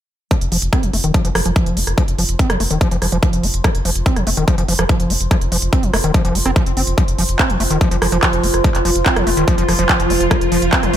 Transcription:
0.31 F3 F4, kick, closed hi-hat
0.41 F1, closed hi-hat
0.52 F1 F3, open hi-hat
0.57 C6
0.62 F1, closed hi-hat
0.67 C5
0.73 C4, kick, cross-stick, closed hi-hat
0.83 F1 F3, closed hi-hat
0.93 F1 A3, open hi-hat
1.04 D#1 D#3, closed hi-hat
1.14 F3, kick, closed hi-hat
1.25 F1 F3, closed hi-hat
1.35 F1 F3, cross-stick, open hi-hat
1.46 F1 F3, closed hi-hat
1.56 F3, kick, closed hi-hat
1.66 F1, closed hi-hat
1.77 F1 C4, open hi-hat
1.87 F1, cross-stick, closed hi-hat
1.98 F3, kick, closed hi-hat
2.08 F1, closed hi-hat
2.18 F1 F3, open hi-hat
2.29 F1, closed hi-hat
2.39 C4, kick, closed hi-hat
2.50 F1 F3, cross-stick, closed hi-hat
2.60 F1 A3, open hi-hat
2.71 D#1 D#3, closed hi-hat
2.81 F3, kick, closed hi-hat
2.91 F1 F3, closed hi-hat
3.02 F1 F3, cross-stick, open hi-hat
3.12 F1 F3, closed hi-hat
3.23 F3, kick, closed hi-hat
3.33 F1, closed hi-hat
3.43 F1 C4, open hi-hat
3.54 F1, closed hi-hat
3.64 F3, kick, cross-stick, closed hi-hat
3.75 F1, closed hi-hat
3.85 F1 F3, open hi-hat
3.96 F1, closed hi-hat
4.06 C4, kick, closed hi-hat
4.16 F1 F3, cross-stick, closed hi-hat
4.27 F1 A3, open hi-hat
4.37 D#1 D#3, closed hi-hat
4.48 F3, kick, closed hi-hat
4.58 F1 F3, closed hi-hat
4.68 F1 F3, open hi-hat
4.79 F1 F3, cross-stick, closed hi-hat
4.89 F3, kick, closed hi-hat
5.00 F1, closed hi-hat
5.10 F1 C4, open hi-hat
5.21 F1, closed hi-hat
5.31 F3, kick, cross-stick, closed hi-hat
5.41 F1, closed hi-hat
5.52 F1 F3, open hi-hat
5.62 F1, closed hi-hat
5.73 C4, kick, closed hi-hat
5.83 F1 F3, closed hi-hat
5.93 F1 A3, cross-stick, open hi-hat
6.04 D#1 D#3, closed hi-hat
6.14 F3, kick, closed hi-hat
6.25 F1 F3, closed hi-hat
6.35 F1 A3, open hi-hat
6.46 F1 C4, cross-stick, closed hi-hat
6.56 F3, kick, closed hi-hat
6.66 F1, closed hi-hat
6.77 F#1 C4, open hi-hat
6.87 F1, closed hi-hat
6.98 F3 F4, kick, closed hi-hat
7.08 F1, closed hi-hat
7.18 F1 F3, open hi-hat
7.29 F1, closed hi-hat
7.39 C4, kick, cross-stick, clap, closed hi-hat
7.50 F1 F3, closed hi-hat
7.60 F1 A3, open hi-hat
7.71 D#1 D#3, closed hi-hat
7.81 F3, kick, closed hi-hat
7.91 F1 F3, closed hi-hat
8.02 F1 F3, cross-stick, open hi-hat
8.12 F1 F3, closed hi-hat
8.23 F3, kick, clap, closed hi-hat
8.33 F1, closed hi-hat
8.43 F1 C4, open hi-hat
8.54 F1, cross-stick, closed hi-hat
8.64 F3, kick, closed hi-hat
8.75 F1, clap, closed hi-hat
8.85 F1 F3, open hi-hat
8.96 F1, closed hi-hat
9.06 C4, kick, clap, closed hi-hat
9.16 F1 F3, cross-stick, closed hi-hat
9.27 F1 A3, open hi-hat
9.37 D#1 D#3, closed hi-hat
9.48 F3, kick, closed hi-hat
9.58 F1 F3, closed hi-hat
9.68 F1 F3, cross-stick, open hi-hat
9.79 F1 F3, closed hi-hat
9.89 F3, kick, clap, closed hi-hat
10.00 F1, closed hi-hat
10.10 F1 C4, open hi-hat
10.21 F1, closed hi-hat
10.31 F3, kick, cross-stick, closed hi-hat
10.41 F1, closed hi-hat
10.52 F1 F3, open hi-hat
10.62 F1, closed hi-hat
10.73 C4, kick, clap, closed hi-hat
10.83 F1 F3, cross-stick, closed hi-hat
10.93 open hi-hat

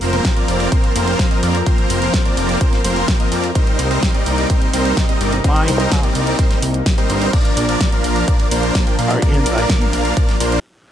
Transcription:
Already playing: F3 A#3 C4 A#4 C5
0.01 F1, open hi-hat
0.13 F3 A#3 C4 A#4 C5, closed hi-hat
0.25 kick, snare, closed hi-hat
0.37 F3 A#3 C4 A#4 D5, closed hi-hat
0.48 F1, open hi-hat
0.60 closed hi-hat
0.72 F3 A#3 C4 A#4 C5, kick, closed hi-hat
0.84 closed hi-hat
0.96 F1 F3 A#3 C4 A#4 C5, open hi-hat
1.07 closed hi-hat
1.19 kick, snare, closed hi-hat
1.31 F3 A#3 C4 A#4 D#5, closed hi-hat
1.43 F2 F3 A#3 C4 A#4 D5, open hi-hat
1.55 closed hi-hat
1.66 F3 A#3 C4 A#4 C5, kick, closed hi-hat
1.78 closed hi-hat
1.90 F1, open hi-hat
2.02 F3 A#3 C4 A#4 C5, closed hi-hat
2.14 kick, snare, closed hi-hat
2.25 F3 A#3 C4 A#4 D5, closed hi-hat
2.37 F1, open hi-hat
2.49 closed hi-hat
2.61 F3 A#3 C4 A#4 C5, kick, closed hi-hat
2.73 snare, closed hi-hat
2.84 F1 F3 A#3 C4 A#4 C5, open hi-hat
2.96 closed hi-hat
3.08 kick, snare, closed hi-hat
3.20 F3 A#3 C4 A#4 D#5, closed hi-hat
3.32 F2 F3 A#3 C4 A#4 D5, open hi-hat
3.44 closed hi-hat
3.55 C3 G3 A#3 C4 D#4 A#4 C5, kick, closed hi-hat
3.67 closed hi-hat
3.79 C2, open hi-hat
3.91 G3 C4 D#4 A#4 C5, closed hi-hat
4.03 kick, snare, closed hi-hat
4.14 G3 C4 D#4 A#4 D5, closed hi-hat
4.26 C2, open hi-hat
4.38 closed hi-hat
4.50 G3 C4 D#4 A#4 C5, kick, closed hi-hat
4.62 closed hi-hat
4.73 C2 G3 C4 D#4 A#4 C5, open hi-hat
4.85 closed hi-hat
4.97 kick, snare, closed hi-hat
5.09 G3 C4 D#4 A#4 D#5, closed hi-hat
5.21 G1 G3 C4 D#4 A#4 D5, open hi-hat
5.33 closed hi-hat
5.44 G3 C4 D#4 A#4 C5, kick, closed hi-hat
5.56 closed hi-hat
5.68 C2, open hi-hat
5.80 G3 C4 D#4 A#4 C5, closed hi-hat
5.92 kick, snare, closed hi-hat
6.03 G3 C4 D#4 A#4 D5, closed hi-hat
6.15 C2, open hi-hat
6.27 closed hi-hat
6.39 G3 C4 D#4 A#4 C5, kick, closed hi-hat
6.51 snare, closed hi-hat
6.62 C2, open hi-hat
6.74 closed hi-hat
6.86 kick, snare, closed hi-hat
6.98 G3 C4 D#4 A#4 C5, closed hi-hat
7.10 G1, open hi-hat
7.22 closed hi-hat
7.33 F3 A#3 D4 A#4 D5, kick, closed hi-hat, crash
7.45 closed hi-hat
7.57 A#1, open hi-hat
7.69 F3 A#3 D4 A#4 D5, closed hi-hat
7.81 kick, snare, closed hi-hat
7.92 F3 A#3 D4 A#4 F5, closed hi-hat
8.04 A#1, open hi-hat
8.16 closed hi-hat
8.28 F3 A#3 D4 A#4 D5, kick, closed hi-hat
8.40 closed hi-hat
8.51 A#1 F3 A#3 D4 A#4 C5, open hi-hat
8.63 closed hi-hat
8.75 kick, snare, closed hi-hat
8.87 F3 A#3 D4 A#4 G5, closed hi-hat
8.99 A#2 F3 A#3 D4 A#4 F5, open hi-hat
9.11 closed hi-hat
9.22 F3 A#3 D4 A#4 D5, kick, closed hi-hat
9.34 closed hi-hat
9.46 A#1, open hi-hat
9.58 F3 A#3 D4 A#4 D5, closed hi-hat
9.70 kick, snare, closed hi-hat
9.81 F3 A#3 D4 A#4 F5, closed hi-hat
9.93 A#1, open hi-hat
10.05 closed hi-hat
10.17 F3 A#3 D4 A#4 D5, kick, closed hi-hat
10.29 snare, closed hi-hat
10.40 A#1 F3 A#3 D4 A#4 C5, open hi-hat
10.52 closed hi-hat

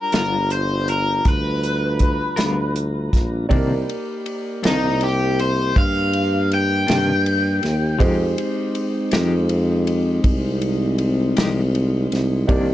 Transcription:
Already playing: G3 D4 F4 A#4 A#5
0.12 G1 G3 B3 F4 A#4, snare, closed hi-hat
0.50 C5, closed hi-hat
0.88 A#4, closed hi-hat
1.25 D2 B4, kick, closed hi-hat
1.63 closed hi-hat
1.99 kick, closed hi-hat
2.36 D2 G3 B3 F4 A#4, snare, closed hi-hat
2.76 closed hi-hat
3.13 A#1, kick, snare, closed hi-hat
3.49 C2 C3 D#3 A#3 D4 D#4 G4 A#4 D5, kick, ride
3.89 ride
4.26 ride
4.63 C2 C3 D#3 A#3 D4 D#4, snare, ride
5.01 G4, ride
5.39 C5, ride
5.76 G2 F5, kick, ride
6.13 ride
6.52 G5, ride
6.87 G2 C3 D#3 A#3 D4, snare, ride
7.26 ride
7.63 D#2, snare, ride
7.99 F2 F3 G#3 D#4 G4 G#4 C5, kick, ride
8.03 C4 D#4
8.38 ride
8.75 ride
9.11 F2 F3 G#3 D#4 G4, snare, ride
9.49 ride
9.87 ride
10.24 C2, kick, ride
10.62 ride
10.98 ride
11.37 C2 F3 G#3 D#4 G4, snare, ride
11.75 ride
12.12 C2, snare, ride
12.47 C2 C3 D#3 A#3 D#4 G4 A#4 D5, kick, ride
12.52 D4

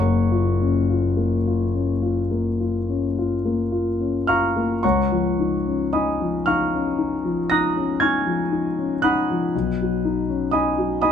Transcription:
Already playing: F#1 C#5 F#5 A#5 C#6
0.02 A#3
0.31 F4
0.62 C#4
0.90 F4
1.17 A#3
1.47 F4
1.74 C#4
2.02 F4
2.31 A#3
2.60 F4
2.89 C#4
3.18 F4
3.45 A#3
3.72 F4
4.00 C#4
4.27 F4 F5 A#5 C#6 F6
4.56 A#3
4.83 C#2 C#5 F#5 A#5 C#6
5.12 F3
5.40 D#4
5.67 C#4
5.93 D#4 D#5 G#5 B5 D#6
6.21 F3
6.46 D#4 F5 A#5 C#6 F6
6.74 C#4
6.98 D#4
7.24 F3
7.50 D#4 A#5 D#6 F#6 A#6
7.77 C#4
8.00 D#4 G#5 C#6 F6 G#6
8.26 F3
8.51 D#4
8.78 C#4
9.02 D#4 F#5 B5 D#6 F#6
9.30 F3
9.55 B1
9.82 F#3
10.05 D#4
10.29 C#4
10.51 D#4 D#5 G#5 B5 D#6
10.78 F#3
11.02 D#4 D#5 G#5 B5 D#6

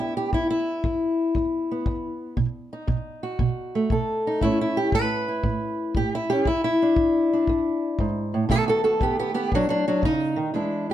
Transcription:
Already playing: E2 B3 D4
0.00 E4
0.17 G4
0.33 E2 E4, kick
0.50 E4
0.84 E2, kick
1.35 E2, kick
1.71 B3
1.86 E2, kick
2.37 B2, kick
2.73 D#4
2.87 B2, kick
3.23 F#4
3.39 B2, kick
3.75 A3
3.90 B2 A4, kick
4.27 D#4
4.41 A2 A3 C#4 E4, kick
4.61 E4
4.77 G4
4.92 A2 B4, kick
5.28 E4
5.44 A2, kick
5.95 A2 G4, kick
6.15 E4
6.30 C#4 G4
6.45 E2 E4, kick
6.64 E4
6.82 D4
6.96 E2, kick
7.33 D4
7.47 E2, kick
7.99 G#2, kick
8.34 A2
8.49 B2 D#3 A3 B3 F#4 A4, kick
8.68 F#4 A4
8.84 F#4 A4
9.00 B2 B3 G4, kick
9.19 B3 G4
9.34 B3 G4
9.51 B2 F#3 D4, kick
9.69 F#3 D4
9.88 F#3 D4
10.02 C#3 D#4, kick
10.36 D#3
10.54 E2 E3 G#3 D4 E4
10.90 D4

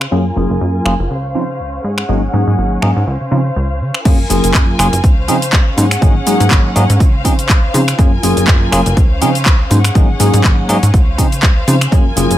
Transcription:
Already playing: C5 F5
0.01 finger snap
0.11 F#2 F#3 A#3 C#4 F4 G#4 A#4 G#5
0.36 F#1 F#3 A#3 C#4 F4 G#4
0.50 F#1
0.61 F#2
0.85 F#1 F#3 A#3 C#4 F4 G#4, finger snap
0.99 F#1
1.10 C#2 C#4 C5 F5
1.34 C#3 F3 C4 C#4 D#4 F4
1.60 C#2
1.84 G#2 G#4 F#5
1.98 finger snap
2.08 G#1 F#3 A#3 C#4 D#4 G#4
2.33 G#2 F#3 A#3 C#4 D#4 G#4
2.47 G#2
2.58 G#1
2.82 G#2 F#3 A#3 C#4 D#4 G#4, finger snap
2.96 G#2
3.07 C#2 C5 F5
3.21 C#3
3.31 C#3 F3 C4 C#4 D#4 F4
3.56 C#2
3.81 C#3
3.94 finger snap
4.05 F#2 F#3 A#3 C#4 F4 G#4 A#4 G#5, kick, closed hi-hat, crash, shaker
4.30 F#1 F#3 A#3 C#4 F4 G#4, open hi-hat, shaker
4.44 F#1, closed hi-hat, shaker
4.54 F#2, kick, clap, closed hi-hat, shaker
4.79 F#1 F#3 A#3 C#4 F4 G#4, finger snap, open hi-hat, shaker
4.93 F#1, closed hi-hat, shaker
5.03 C#2 C#4 C5 F5, kick, closed hi-hat, shaker
5.28 C#3 F3 C4 C#4 D#4 G#4, open hi-hat, shaker
5.42 closed hi-hat, shaker
5.53 C#2, kick, clap, closed hi-hat, shaker
5.77 G#2 F#3 A#3 C#4 D#4 G#4 C5 F#5, open hi-hat, shaker
5.91 finger snap, closed hi-hat, shaker
6.01 G#1 F#3 A#3 C#4 D#4 G#4, kick, closed hi-hat, shaker
6.26 G#2 F#3 A#3 C#4 D#4 G#4, open hi-hat, shaker
6.40 G#2, closed hi-hat, shaker
6.51 G#1, kick, clap, closed hi-hat, shaker
6.75 G#2 F#3 A#3 C#4 D#4 G#4, open hi-hat, shaker
6.90 G#2, closed hi-hat, shaker
7.00 C#2 C5 F5, kick, closed hi-hat, shaker
7.25 C#3 F3 C4 C#4 D#4 G#4, kick, open hi-hat, shaker
7.39 closed hi-hat, shaker
7.49 C#2, kick, clap, closed hi-hat, shaker
7.74 C#3 F3 C4 C#4 D#4 C5, open hi-hat, shaker
7.88 finger snap, closed hi-hat, shaker
7.98 F#2 F#3 A#3 C#4 F4 G#4 A#4 G#5, kick, closed hi-hat, shaker
8.23 F#1 F#3 A#3 C#4 F4 G#4, open hi-hat, shaker
8.37 F#1, closed hi-hat, shaker
8.47 F#2, kick, clap, closed hi-hat, shaker
8.72 F#1 F#3 A#3 C#4 F4 G#4, finger snap, open hi-hat, shaker
8.86 F#1, closed hi-hat, shaker
8.97 C#2 C#4 C5 F5, kick, closed hi-hat, shaker
9.21 C#3 F3 C4 C#4 D#4 G#4, open hi-hat, shaker
9.35 closed hi-hat, shaker
9.46 C#2, kick, clap, closed hi-hat, shaker
9.70 G#2 F#3 A#3 C#4 D#4 G#4 C5 F#5, open hi-hat, shaker
9.84 finger snap, closed hi-hat, shaker
9.95 G#1 F#3 A#3 C#4 D#4 G#4, kick, closed hi-hat, shaker
10.19 G#2 F#3 A#3 C#4 D#4 G#4, open hi-hat, shaker
10.34 G#2, closed hi-hat, shaker
10.44 G#1, kick, clap, closed hi-hat, shaker
10.69 G#2 F#3 A#3 C#4 D#4 G#4, open hi-hat, shaker
10.83 G#2, closed hi-hat, shaker
10.94 C#2 C5 F5, kick, closed hi-hat, shaker
11.18 C#3 F3 C4 C#4 D#4 G#4, kick, open hi-hat, shaker
11.32 closed hi-hat, shaker
11.43 C#2, kick, clap, closed hi-hat, shaker
11.67 C#3 F3 C4 C#4 D#4 C5, open hi-hat, shaker
11.81 finger snap, closed hi-hat, shaker
11.92 F#2 F#3 A#3 C#4 F4 G#4 A#4 G#5, kick, closed hi-hat, shaker
12.16 F#1 F#3 A#3 C#4 F4 G#4, open hi-hat, shaker
12.30 F#1, closed hi-hat, shaker

